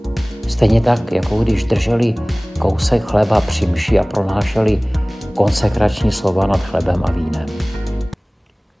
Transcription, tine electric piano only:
0.04 0.23 G#3 medium
0.04 0.23 C#4 medium
0.04 0.23 F4 medium
0.04 0.24 A#4 medium
0.30 0.50 G#3 medium
0.30 0.50 C#4 medium
0.30 0.50 F4 medium
0.30 0.50 A#4 medium
0.69 1.07 G#3 medium
0.69 1.07 C#4 medium
0.69 1.07 F4 medium
0.69 1.07 A#4 loud
1.10 1.46 G#3 medium
1.10 1.46 C#4 medium
1.10 1.47 F4 medium
1.10 1.47 A#4 medium
1.49 1.62 G#3 medium
1.49 1.63 C#4 medium
1.49 1.63 F4 medium
1.49 1.63 A#4 loud
1.75 2.13 F#3 medium
1.75 2.13 D#4 medium
1.75 2.14 C#5 medium
1.75 2.13 F5 medium
2.16 2.36 F#3 medium
2.16 2.36 D#4 medium
2.16 2.36 F4 medium
2.16 2.36 C#5 medium
2.43 2.62 F#3 medium
2.43 2.62 D#4 medium
2.43 2.62 F4 medium
2.43 2.63 C#5 medium
2.82 3.19 F#3 medium
2.82 3.19 D#4 medium
2.82 3.20 C#5 loud
2.82 3.20 F5 medium
3.22 3.59 F#3 medium
3.22 3.59 D#4 medium
3.22 3.59 C#5 medium
3.22 3.59 F5 medium
3.61 3.75 F#3 loud
3.61 3.75 D#4 medium
3.61 3.75 F4 medium
3.61 3.75 C#5 loud
3.88 4.25 F#3 medium
3.88 4.26 B3 medium
3.88 4.26 D#4 medium
3.88 4.26 A#4 medium
4.28 4.48 F#3 medium
4.28 4.48 B3 medium
4.28 4.48 D#4 medium
4.28 4.48 A#4 medium
4.55 4.74 F#3 medium
4.55 4.75 B3 medium
4.55 4.75 D#4 medium
4.55 4.75 A#4 medium
4.94 5.32 F#3 medium
4.94 5.32 B3 medium
4.94 5.32 D#4 medium
4.94 5.32 A#4 loud
5.35 5.71 F#3 medium
5.35 5.71 B3 medium
5.35 5.71 D#4 medium
5.35 5.71 A#4 medium
5.74 5.87 F#3 medium
5.74 5.87 B3 medium
5.74 5.87 D#4 medium
5.74 5.87 A#4 loud
6.00 6.38 G#3 medium
6.00 6.38 B3 medium
6.00 6.38 F4 medium
6.00 6.38 A#4 medium
6.41 6.60 G#3 medium
6.41 6.60 B3 medium
6.41 6.61 F4 medium
6.41 6.61 A#4 medium
6.67 6.87 G#3 medium
6.67 6.87 B3 medium
6.67 6.87 F4 medium
6.67 6.87 A#4 medium
7.06 7.44 G#3 medium
7.06 7.44 B3 medium
7.06 7.44 F4 medium
7.06 7.44 A#4 loud
7.47 7.83 G#3 medium
7.47 7.83 B3 medium
7.47 7.84 F4 medium
7.47 7.84 A#4 medium
7.86 7.99 G#3 medium
7.86 8.00 B3 medium
7.86 8.00 F4 medium
7.86 8.00 A#4 loud

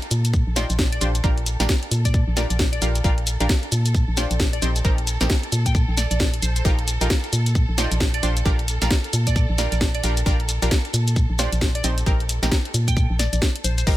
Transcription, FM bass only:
0.11 0.44 A#2 loud
0.47 0.65 A#1 medium
0.70 0.99 A#1 medium
1.01 1.21 A#1 loud
1.24 1.56 A#1 loud
1.60 1.67 A#1 medium
1.91 2.24 A#2 loud
2.28 2.46 A#1 medium
2.50 2.79 A#1 medium
2.82 3.01 A#1 loud
3.04 3.37 A#1 loud
3.40 3.48 A#1 medium
3.72 4.05 A#2 loud
4.08 4.26 A#1 medium
4.31 4.60 A#1 medium
4.62 4.82 A#1 loud
4.85 5.17 A#1 medium
5.21 5.28 A#1 medium
5.52 5.85 A#2 loud
5.88 6.07 A#1 medium
6.11 6.40 A#1 medium
6.42 6.62 A#1 loud
6.65 6.98 A#1 medium
7.01 7.09 A#1 medium
7.33 7.65 A#2 loud
7.69 7.87 A#1 medium
7.91 8.21 A#1 medium
8.23 8.43 A#1 loud
8.45 8.78 A#1 loud
8.82 8.89 A#1 medium
9.13 9.46 A#2 loud
9.50 9.68 A#1 medium
9.72 10.01 A#1 medium
10.04 10.23 A#1 loud
10.26 10.59 A#1 medium
10.62 10.70 A#1 medium
10.94 11.26 A#2 loud
11.30 11.48 A#1 medium
11.52 11.82 A#1 medium
11.84 12.04 A#1 loud
12.06 12.39 A#1 medium
12.43 12.50 A#1 medium
12.74 13.07 A#2 loud
13.10 13.28 A#1 medium
13.33 13.40 A#1 medium
13.64 13.84 A#1 medium
13.87 13.97 A#1 medium

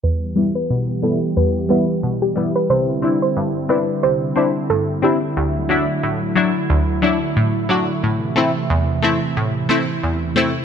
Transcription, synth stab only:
0.03 0.54 E2 medium
0.36 0.51 G3 medium
0.36 0.52 B3 medium
0.36 0.52 E4 medium
0.70 1.21 B2 medium
1.02 1.18 G3 medium
1.02 1.18 B3 medium
1.02 1.19 E4 medium
1.37 1.88 E2 medium
1.69 1.84 G3 medium
1.69 1.85 B3 medium
1.69 1.85 E4 medium
2.03 2.54 B2 medium
2.36 2.51 G3 medium
2.36 2.52 B3 medium
2.36 2.52 E4 medium
2.70 3.21 C3 medium
3.02 3.18 C4 medium
3.02 3.18 D4 medium
3.02 3.19 E4 medium
3.37 3.88 G2 medium
3.69 3.84 C4 medium
3.69 3.85 D4 medium
3.69 3.85 E4 medium
4.03 4.54 C3 medium
4.36 4.51 C4 medium
4.36 4.51 D4 medium
4.36 4.52 E4 medium
4.70 5.21 G2 medium
5.02 5.18 C4 medium
5.02 5.18 D4 medium
5.02 5.19 E4 medium
5.37 5.88 D2 medium
5.69 5.84 F#3 medium
5.69 5.85 D4 medium
5.69 5.85 E4 loud
6.03 6.54 A2 medium
6.35 6.51 F#3 medium
6.35 6.51 D4 medium
6.35 6.52 E4 loud
6.70 7.21 D2 medium
7.02 7.18 F#3 medium
7.02 7.18 D4 medium
7.02 7.19 E4 loud
7.37 7.88 A2 medium
7.69 7.84 F#3 medium
7.69 7.85 D4 medium
7.69 7.85 F#4 loud
8.03 8.54 A2 medium
8.36 8.51 A3 medium
8.36 8.52 C4 medium
8.36 8.52 E4 loud
8.70 9.21 E2 medium
9.02 9.18 A3 medium
9.02 9.18 C4 medium
9.02 9.19 E4 medium
9.37 9.88 A2 medium
9.69 9.84 A3 medium
9.69 9.85 C4 medium
9.69 9.85 E4 loud
10.03 10.54 E2 medium
10.36 10.51 A3 medium
10.36 10.52 C4 medium
10.36 10.52 E4 loud

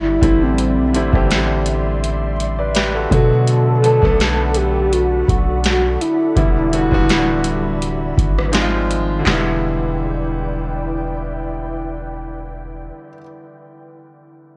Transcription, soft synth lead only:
0.00 0.45 E4 loud
0.43 1.14 C4 medium
3.13 4.58 A4 loud
4.57 4.94 G4 loud
4.93 5.28 F#4 loud
5.29 5.62 F#4 medium
5.65 6.03 F#4 loud
6.01 8.17 E4 loud

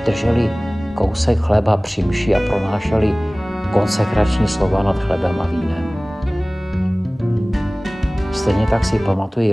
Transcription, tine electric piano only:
0.06 0.52 G#3 medium
0.06 0.53 A#3 medium
0.06 0.53 C#4 medium
0.06 0.53 E4 medium
0.56 1.04 G#3 medium
0.56 1.04 A#3 medium
0.56 1.04 C#4 medium
0.56 1.04 F#4 medium
1.70 2.00 G5 medium
2.01 2.31 G3 medium
2.01 2.32 A#3 medium
2.01 2.32 C#4 medium
2.01 2.32 F4 loud
2.01 2.32 D#5 medium
2.33 2.79 G#3 medium
2.33 2.79 B3 medium
2.33 2.80 D#4 medium
2.33 2.80 F#4 medium
2.84 3.57 G#3 medium
2.84 3.57 B3 medium
2.84 3.57 D#4 medium
2.84 3.58 F#4 medium
3.64 4.09 G#3 medium
3.64 4.09 B3 medium
3.64 4.10 D#4 medium
3.64 4.10 F#4 medium
4.14 4.93 D#3 loud
4.14 4.93 B3 medium
4.14 4.94 D#4 loud
4.14 4.94 F#5 loud
5.25 5.71 G3 medium
5.25 5.71 B3 medium
5.25 5.71 C4 medium
5.25 5.72 D4 medium
5.77 6.23 G3 medium
5.77 6.23 B3 medium
5.77 6.23 C4 medium
5.77 6.24 D4 medium
7.20 7.49 F#3 medium
7.20 7.50 A#3 medium
7.20 7.50 C4 medium
7.20 7.50 F4 loud
7.52 7.97 A3 medium
7.52 7.98 B3 medium
7.52 7.98 D4 medium
7.52 7.98 E4 medium
8.01 8.74 A3 medium
8.01 8.75 B3 medium
8.01 8.75 D4 medium
8.01 8.75 F#5 medium
8.82 9.14 A3 medium
8.82 9.14 B3 medium
8.82 9.14 D4 medium
8.82 9.14 F#4 medium

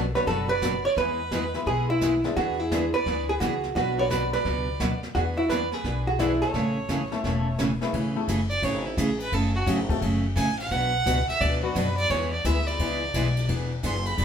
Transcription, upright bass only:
0.00 0.13 B1 medium
0.27 0.83 F#1 medium
0.97 1.53 E2 medium
1.66 2.22 B1 medium
2.36 2.92 E2 medium
3.06 3.36 D2 medium
3.41 3.70 C#2 medium
3.76 4.31 B1 medium
4.45 4.75 C#2 medium
4.80 5.09 D2 medium
5.15 5.70 E2 medium
5.85 6.40 B1 medium
6.54 7.10 A1 medium
7.24 7.79 E1 medium
7.93 8.27 A1 medium
8.28 8.61 F#1 medium
8.62 8.96 G#1 medium
8.97 9.31 A1 medium
9.32 9.66 F#1 medium
9.67 10.00 G#1 loud
10.02 10.35 F#1 medium
10.36 10.70 A1 medium
10.71 11.05 B1 medium
11.06 11.27 C#2 medium
11.29 muted upright bass stroke soft
11.41 11.74 D2 medium
11.75 12.09 F#2 medium
12.10 12.43 E2 medium
12.45 12.78 D2 medium
12.79 13.13 C#2 medium
13.14 13.48 B1 medium
13.49 13.82 E1 medium
13.83 14.17 F#1 medium
14.18 14.24 E1 medium

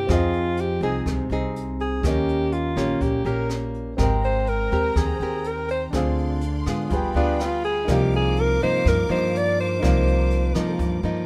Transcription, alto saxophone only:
0.00 0.13 G4 medium
0.12 0.62 F4 medium
0.61 0.83 G4 medium
0.84 1.06 G#4 medium
1.81 2.07 G#4 medium
2.06 2.54 G4 medium
2.53 3.04 F4 medium
3.02 3.28 G4 medium
3.26 3.50 A#4 medium
4.25 4.50 C5 loud
4.49 4.99 A#4 medium
4.97 5.49 G#4 medium
5.47 5.70 A#4 medium
5.71 5.85 C5 medium
7.16 7.43 D4 medium
7.41 7.64 F4 medium
7.65 7.93 G#4 medium
7.92 8.14 G4 medium
8.16 8.42 G#4 medium
8.40 8.63 A#4 medium
8.63 8.90 C5 loud
8.88 9.11 A#4 medium
9.11 9.39 C5 loud
9.38 9.60 D5 loud
9.60 10.77 C5 medium

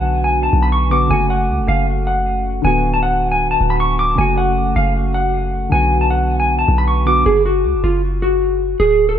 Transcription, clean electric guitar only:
0.00 0.22 F#5 medium
0.24 0.41 G#5 medium
0.43 0.60 A5 medium
0.63 0.71 B5 medium
0.72 0.89 C#6 medium
0.91 1.08 D6 medium
1.11 1.28 G#5 loud
1.30 1.66 F#5 medium
1.68 1.85 F5 medium
2.07 2.61 F#5 medium
2.65 2.92 G#5 loud
2.94 3.02 A5 medium
3.03 3.30 F#5 medium
3.32 3.49 G#5 medium
3.51 3.68 A5 medium
3.70 3.79 B5 medium
3.80 3.97 C#6 medium
3.99 4.16 D6 medium
4.18 4.35 G#5 loud
4.38 4.74 F#5 medium
4.76 4.93 F5 medium
5.14 5.69 F#5 medium
5.72 5.99 G#5 loud
6.01 6.10 A5 medium
6.10 6.38 F#5 medium
6.40 6.56 G#5 medium
6.59 6.76 A5 medium
6.78 6.87 B5 medium
6.88 7.05 C#6 medium
7.07 7.24 D6 medium
7.26 7.43 G#4 loud
7.46 7.82 F#4 medium
7.84 8.01 F4 medium
8.22 8.76 F#4 medium
8.80 9.07 G#4 loud
9.09 9.17 A4 medium

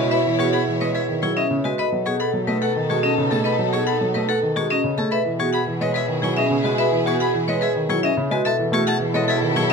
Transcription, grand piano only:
0.00 0.16 G#3 medium
0.26 0.44 E3 medium
0.39 0.58 B3 medium
0.68 0.85 E3 medium
0.81 0.99 G#3 medium
1.08 1.27 D#3 medium
1.23 1.41 F#3 medium
1.51 1.69 C#3 medium
1.64 1.83 G#3 medium
1.92 2.10 F#3 medium
2.06 2.24 B3 medium
2.34 2.52 F#3 medium
2.47 2.66 A3 medium
2.76 2.94 D#3 medium
2.90 3.08 G#3 medium
3.18 3.36 C#3 medium
3.32 3.49 A3 medium
3.59 3.77 F#3 medium
3.74 3.91 B3 medium
4.01 4.19 F#3 medium
4.15 4.33 A3 medium
4.43 4.61 D#3 medium
4.56 4.74 G#3 medium
4.84 5.02 C#3 medium
4.98 5.16 A3 medium
5.25 5.44 E3 medium
5.39 5.58 B3 medium
5.67 5.85 E3 medium
5.81 5.99 G#3 medium
6.08 6.27 D#3 medium
6.23 6.41 F#3 medium
6.50 6.69 C#3 medium
6.64 6.82 G#3 medium
6.92 7.10 E3 medium
7.06 7.24 B3 medium
7.34 7.52 E3 medium
7.48 7.66 G#3 medium
7.76 7.94 D#3 medium
7.89 8.07 F#3 medium
8.17 8.35 C#3 medium
8.31 8.49 G#3 medium
8.59 8.77 E3 medium
8.72 8.91 A3 medium
9.00 9.18 E3 medium
9.14 9.32 G#3 medium
9.42 9.60 D#3 medium
9.56 9.72 F#3 medium

